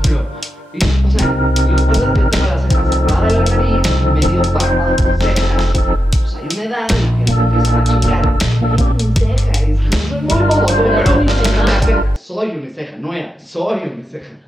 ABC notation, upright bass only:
X:1
M:4/4
L:1/8
Q:"Swing 16ths" 1/4=79
K:Cdor
V:1 name="Upright bass" clef=bass
z2 C,, C,,2 G,,, C,,2 | F,,,2 C,, F,,,2 F,,,3 | z2 B,,, B,,,2 F,,, B,,,2 | G,,,2 D,, G,,,2 G,,,3 |]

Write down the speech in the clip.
Pero, y, o sea, lo que pasa es que yo tengo la ceja cerrada en la nariz y medio párpado con ceja. Pues hay una edad en la que ya te empiezan a chingar porque, ay, uniceja, es, eso es muy bobo, ¿Tú ¿no? Pero, pero te afecta. Soy uniceja, no era, soy uniceja.